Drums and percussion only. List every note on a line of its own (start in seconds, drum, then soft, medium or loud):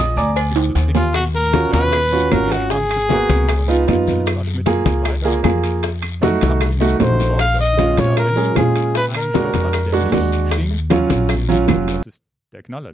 0.17 high conga soft
0.17 short guiro medium
0.17 maracas soft
0.36 cowbell loud
0.36 high conga soft
0.36 low agogo loud
0.36 long guiro medium
0.36 claves medium
0.36 maracas medium
0.56 cowbell medium
0.56 high conga soft
0.56 high timbale medium
0.56 maracas soft
0.75 cowbell medium
0.75 high conga soft
0.75 high timbale medium
0.75 low agogo medium
0.75 short guiro medium
0.75 maracas medium
0.95 cowbell medium
0.95 high conga medium
0.95 low timbale loud
0.95 low agogo medium
0.95 short guiro medium
0.95 maracas soft
1.14 high bongo medium
1.14 high conga soft
1.14 high timbale loud
1.14 claves medium
1.14 maracas medium
1.34 high bongo soft
1.34 high conga soft
1.34 maracas soft
1.53 high bongo medium
1.53 high conga medium
1.53 high timbale medium
1.53 low timbale medium
1.53 short guiro medium
1.53 maracas soft
1.73 high bongo soft
1.73 high conga medium
1.73 high timbale medium
1.73 short guiro medium
1.73 maracas medium
1.92 high bongo medium
1.92 high conga soft
1.92 high timbale medium
1.92 long guiro medium
1.92 claves medium
1.92 maracas medium
2.12 high conga soft
2.12 maracas soft
2.32 high bongo soft
2.32 low bongo medium
2.32 high conga medium
2.32 high timbale medium
2.32 low timbale medium
2.32 short guiro medium
2.32 claves medium
2.32 maracas soft
2.51 high bongo soft
2.51 high conga soft
2.51 high timbale medium
2.51 short guiro medium
2.51 maracas medium
2.70 high bongo medium
2.70 high conga soft
2.70 high timbale medium
2.70 long guiro medium
2.70 maracas medium
2.90 high bongo soft
2.90 high conga soft
2.90 high timbale medium
2.90 claves medium
2.90 maracas soft
3.09 high bongo medium
3.09 high conga medium
3.09 low timbale medium
3.09 short guiro medium
3.09 maracas soft
3.29 high bongo soft
3.29 high conga loud
3.29 high timbale medium
3.29 short guiro medium
3.29 maracas medium
3.48 high bongo medium
3.48 high conga soft
3.48 high timbale loud
3.48 long guiro medium
3.48 claves medium
3.48 maracas medium
3.68 high conga soft
3.68 maracas soft
3.88 high bongo soft
3.88 low bongo medium
3.88 high conga medium
3.88 high timbale medium
3.88 low timbale medium
3.88 short guiro medium
3.88 maracas soft
4.07 high bongo soft
4.07 high conga medium
4.07 short guiro medium
4.07 maracas medium
4.26 high bongo medium
4.26 high conga soft
4.26 high timbale loud
4.26 long guiro medium
4.26 claves medium
4.26 maracas medium
4.46 high bongo soft
4.46 high conga soft
4.46 maracas soft
4.66 high bongo medium
4.66 high conga medium
4.66 high timbale medium
4.66 low timbale medium
4.66 short guiro medium
4.66 maracas soft
4.86 high bongo soft
4.86 high conga medium
4.86 high timbale medium
4.86 short guiro medium
4.86 maracas medium
5.05 high bongo medium
5.05 high conga soft
5.05 high timbale medium
5.05 long guiro medium
5.05 claves medium
5.05 maracas medium
5.25 high conga soft
5.25 maracas soft
5.44 high bongo soft
5.44 low bongo medium
5.44 high conga medium
5.44 high timbale medium
5.44 low timbale medium
5.44 short guiro medium
5.44 claves medium
5.44 maracas soft
5.64 high bongo soft
5.64 high conga soft
5.64 high timbale medium
5.64 short guiro medium
5.64 maracas medium
5.83 high bongo medium
5.83 high conga soft
5.83 high timbale medium
5.83 long guiro medium
5.83 maracas medium
6.02 high bongo soft
6.02 high conga soft
6.02 high timbale medium
6.02 claves medium
6.02 maracas soft
6.22 high bongo medium
6.22 high conga medium
6.22 low timbale medium
6.22 short guiro medium
6.22 maracas soft
6.41 high bongo soft
6.41 high conga medium
6.41 high timbale medium
6.41 short guiro medium
6.41 maracas medium
6.61 high bongo medium
6.61 high conga soft
6.61 high timbale medium
6.61 long guiro medium
6.61 claves medium
6.61 maracas medium
6.81 high bongo medium
6.81 high conga soft
6.81 maracas soft
7.00 low bongo medium
7.00 high conga medium
7.00 high timbale medium
7.00 low timbale medium
7.00 short guiro medium
7.00 maracas soft
7.20 low bongo medium
7.20 short guiro medium
7.20 maracas medium
7.39 high bongo medium
7.39 high conga soft
7.39 high timbale medium
7.39 long guiro medium
7.39 claves medium
7.39 maracas medium
7.59 high bongo soft
7.59 high conga soft
7.59 maracas soft
7.78 high bongo medium
7.78 high conga medium
7.78 high timbale medium
7.78 low timbale medium
7.78 short guiro medium
7.78 maracas soft
7.97 high bongo soft
7.97 high conga medium
7.97 high timbale medium
7.97 short guiro medium
7.97 maracas medium
8.17 high bongo medium
8.17 high conga soft
8.17 high timbale medium
8.17 long guiro medium
8.17 claves medium
8.17 maracas medium
8.37 high conga soft
8.37 maracas soft
8.56 high bongo soft
8.56 low bongo medium
8.56 high conga medium
8.56 high timbale medium
8.56 low timbale medium
8.56 short guiro medium
8.56 claves medium
8.56 maracas soft
8.76 high bongo soft
8.76 high conga soft
8.76 high timbale medium
8.76 short guiro medium
8.76 maracas medium
8.95 high bongo medium
8.95 high conga soft
8.95 high timbale medium
8.95 long guiro medium
8.95 maracas medium
9.14 high bongo soft
9.14 high conga soft
9.14 high timbale medium
9.14 claves medium
9.14 maracas soft
9.34 high bongo medium
9.34 high conga loud
9.34 low timbale medium
9.34 short guiro medium
9.34 maracas soft
9.54 high bongo soft
9.54 high conga medium
9.54 high timbale medium
9.54 short guiro medium
9.54 maracas medium
9.73 high bongo medium
9.73 high conga soft
9.73 high timbale medium
9.73 long guiro medium
9.73 claves medium
9.73 maracas medium
9.94 high conga soft
9.94 maracas soft
10.12 high bongo soft
10.12 low bongo medium
10.12 high conga medium
10.12 high timbale medium
10.12 low timbale medium
10.12 short guiro medium
10.12 maracas soft
10.32 high bongo soft
10.32 short guiro medium
10.32 maracas medium
10.51 high bongo medium
10.51 high conga soft
10.51 high timbale medium
10.51 long guiro medium
10.51 claves medium
10.51 maracas medium
10.71 high bongo soft
10.71 high conga soft
10.71 maracas soft
10.90 high bongo medium
10.90 high conga medium
10.90 high timbale medium
10.90 low timbale medium
10.90 short guiro medium
10.90 maracas soft
11.10 high bongo soft
11.10 high conga medium
11.10 high timbale medium
11.10 short guiro medium
11.10 maracas medium
11.29 high bongo medium
11.29 high conga soft
11.29 high timbale medium
11.29 long guiro medium
11.29 claves medium
11.29 maracas medium
11.49 high conga soft
11.49 maracas soft
11.68 high bongo soft
11.68 low bongo medium
11.68 high conga medium
11.68 high timbale medium
11.68 low timbale medium
11.68 short guiro medium
11.68 claves medium
11.68 maracas soft
11.88 high bongo soft
11.88 high conga soft
11.88 high timbale medium
11.88 short guiro medium
11.88 maracas medium